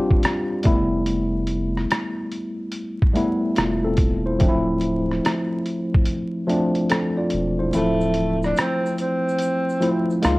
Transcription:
Already playing: tine electric piano G3 C4 D4 F4 G4
0.11 kick
0.23 cross-stick, closed hi-hat
0.63 sub bass F1, tine electric piano G3 A3 B3 E4, kick, closed hi-hat
1.06 closed hi-hat
1.47 closed hi-hat
1.77 cross-stick
1.91 cross-stick, closed hi-hat
2.32 closed hi-hat
2.72 closed hi-hat
3.02 kick
3.13 tine electric piano G3 A3 B3 E4, closed hi-hat
3.56 sub bass E1, tine electric piano A3 F4, cross-stick, closed hi-hat
3.84 tine electric piano C4 A4
3.97 sub bass E1, kick, closed hi-hat
4.26 tine electric piano E4 C5
4.39 sub bass D1, tine electric piano F3 A3 C4 D4, kick, closed hi-hat
4.48 tine electric piano E4
4.81 closed hi-hat
5.11 cross-stick
5.25 cross-stick, closed hi-hat
5.65 closed hi-hat
5.94 kick
6.05 closed hi-hat
6.47 tine electric piano F3 A3 C4 D4, closed hi-hat
6.75 closed hi-hat
6.90 tine electric piano C4 A4, cross-stick, closed hi-hat
7.17 tine electric piano F4 D5
7.30 sub bass E1, closed hi-hat
7.59 tine electric piano E4 C5
7.72 sub bass D1, tine electric piano E3 A3 C4 E4, closed hi-hat, shaker
7.76 tine electric piano F3, tenor saxophone A3
8.01 shaker
8.14 closed hi-hat
8.43 tenor saxophone D4, cross-stick, shaker
8.57 tenor saxophone C4, cross-stick, closed hi-hat, shaker
8.86 shaker
8.98 tenor saxophone C4, closed hi-hat, shaker
9.29 shaker
9.38 closed hi-hat, shaker
9.69 shaker
9.80 tine electric piano F3 A3 C4 E4, closed hi-hat, shaker
10.11 shaker
10.22 sub bass C#2, tine electric piano G#3 A#3 D#4 F4, cross-stick, closed hi-hat, shaker

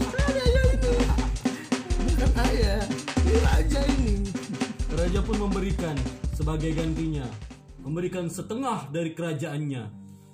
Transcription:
0.01 snare, closed hi-hat
0.09 snare, closed hi-hat
0.18 kick, snare, closed hi-hat
0.28 snare, closed hi-hat
0.37 snare
0.45 808-style bass C2, kick, closed hi-hat
0.55 kick
0.64 808-style bass G1, kick, closed hi-hat
0.82 snare, closed hi-hat
0.91 snare
1.00 snare, open hi-hat
1.09 kick, closed hi-hat
1.18 snare, closed hi-hat
1.27 closed hi-hat
1.36 closed hi-hat
1.45 snare, closed hi-hat
1.54 closed hi-hat
1.64 closed hi-hat
1.72 snare, closed hi-hat
1.90 808-style bass D1, snare, closed hi-hat
1.99 snare
2.08 808-style bass G1, closed hi-hat
2.18 snare
2.26 kick, closed hi-hat
2.36 snare
2.44 snare, closed hi-hat
2.54 snare
2.62 kick, closed hi-hat
2.81 closed hi-hat
2.90 snare
2.98 closed hi-hat
3.08 snare
3.16 808-style bass D2, snare, closed hi-hat, open hi-hat
3.26 snare, open hi-hat
3.34 snare, open hi-hat
3.39 snare, open hi-hat
3.44 808-style bass D1, kick, snare, open hi-hat
3.48 snare, open hi-hat
3.53 808-style bass G1, kick, closed hi-hat
3.71 snare, closed hi-hat
3.81 snare
3.88 snare, open hi-hat
3.98 kick, closed hi-hat
4.07 kick, closed hi-hat
4.16 closed hi-hat
4.25 closed hi-hat
4.35 snare
4.43 closed hi-hat
4.53 snare
4.60 snare, closed hi-hat
4.79 808-style bass D1, snare, closed hi-hat
4.89 snare
4.97 808-style bass G1, closed hi-hat
5.06 snare
5.15 kick, closed hi-hat
5.24 snare
5.33 snare, closed hi-hat
5.44 snare
5.51 snare, closed hi-hat
5.60 snare
5.70 kick, closed hi-hat
5.78 snare, closed hi-hat
5.88 snare, closed hi-hat
5.97 kick, snare, closed hi-hat
6.06 snare, closed hi-hat
6.15 snare
6.24 808-style bass C2, kick, closed hi-hat
6.33 kick
6.41 808-style bass G1, kick, closed hi-hat
6.59 snare, closed hi-hat
6.70 snare
6.78 snare, open hi-hat
6.88 kick
6.96 snare, closed hi-hat
7.05 snare, closed hi-hat
7.14 kick, closed hi-hat
7.23 snare, closed hi-hat
7.32 snare, open hi-hat
7.42 kick, snare, closed hi-hat, open hi-hat
7.50 snare, closed hi-hat, open hi-hat
7.68 808-style bass D1, snare, closed hi-hat
7.78 snare
7.87 808-style bass G1, closed hi-hat
7.96 snare
8.04 snare, closed hi-hat, open hi-hat
8.14 snare, open hi-hat
8.23 snare, closed hi-hat, open hi-hat
8.32 snare, open hi-hat
8.40 kick, closed hi-hat
8.59 808-style bass D1, snare, open hi-hat
8.68 snare, open hi-hat
8.77 snare, closed hi-hat, open hi-hat
8.86 snare, open hi-hat
8.95 snare, open hi-hat
9.04 snare, closed hi-hat, open hi-hat
9.13 808-style bass D2, snare, open hi-hat
9.22 808-style bass F1, snare, closed hi-hat, open hi-hat
9.26 snare, open hi-hat

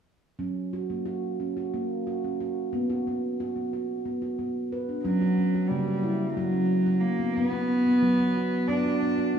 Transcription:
0.39 handpan F#3 C#4
0.73 handpan F#4
0.90 handpan A#3
1.06 handpan F#4
1.40 handpan C#4
1.57 handpan F#4
1.74 handpan A#3
2.07 handpan F#4
2.24 handpan C#4
2.40 handpan F#4
2.73 handpan B3
2.90 handpan F#4
3.07 handpan B3
3.40 handpan F#4
3.56 handpan B3
3.73 handpan F#4
4.05 handpan B3
4.22 handpan F#4
4.39 handpan B3
4.72 handpan B4
4.89 handpan D4
5.04 cello F#3, handpan F#3 C#4
5.21 handpan F#4
5.38 handpan C#4
5.54 handpan F#4
5.68 handpan C#3 A#3, cello G3
5.88 handpan F#4
6.03 handpan E4
6.34 cello F#3, handpan F#3 F#4
6.53 handpan C#4
6.86 handpan F#4
7.00 cello A#3
7.19 handpan B3
7.34 cello A#3, handpan B3
7.45 cello B3
7.52 handpan F#4
7.86 handpan B3
8.02 handpan F#3 F#4
8.19 handpan B3
8.37 handpan F#4
8.68 handpan B3, cello D4
8.85 handpan F#4
9.02 handpan B3
9.18 handpan F#4
9.34 handpan C#4

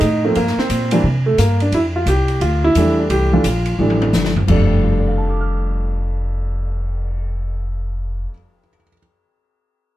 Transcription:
Already playing: grand piano D#4
0.01 upright bass A2, hi-hat pedal, ride
0.24 grand piano F3 A3 A#3 C4
0.35 upright bass G2, grand piano A#3, ride
0.47 snare
0.57 grand piano C4, muted upright bass stroke, snare
0.69 upright bass A#2, hi-hat pedal, ride
0.91 grand piano E3 G3 A#3 D4, ride
1.04 upright bass C3
1.26 grand piano A3
1.38 upright bass G2, grand piano A#3, hi-hat pedal, ride
1.60 grand piano D4, ride
1.72 upright bass F2, grand piano E4, ride
1.96 grand piano F4
2.06 upright bass C2, grand piano G4, hi-hat pedal, ride
2.28 ride
2.41 upright bass D2, grand piano F4, ride
2.64 grand piano E4
2.75 upright bass E2, grand piano E3 G3 A3 D4, hi-hat pedal, ride
3.00 grand piano D4
3.10 upright bass C2, grand piano G4, ride
3.33 grand piano E3 G3 A3 D4 F4
3.44 upright bass A#1, hi-hat pedal, ride
3.66 ride
3.79 upright bass A1, grand piano E3 G3 A3 D4, mid tom
3.90 high tom
4.02 high tom
4.13 upright bass G1, snare, hi-hat pedal
4.25 snare
4.36 floor tom
4.48 upright bass F1, grand piano F2 F3 G3 A3 D4, kick, crash
4.70 cymbal swell
4.83 grand piano F4
4.91 grand piano A4
4.99 grand piano D5
5.08 grand piano F5
5.18 grand piano A5
5.29 grand piano D6
5.41 grand piano F6

